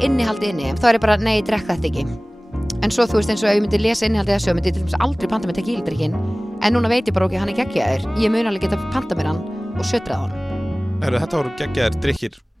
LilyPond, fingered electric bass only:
\new Staff \with { instrumentName = "Fingered electric bass" } { \clef bass \time 4/4 \key fis \major \tempo 4 = 79 dis,16 r8 dis,16 r16 dis,16 ais,,16 r8 dis,16 ais,,16 r8 cis,16 ais,,16 r16 | dis,16 r8 dis,16 r16 dis,16 ais,,8 dis,8. r4 ais,16 | fis,16 r8 fis,16 r16 fis,16 fis,,16 r8 fis,16 cis,16 r8 dis,16 fis,,16 r16 | fis,16 r8 fis,16 r16 fis,16 fis,,8 fis,8. r8 fis,,16 dis,16 dis,16 | }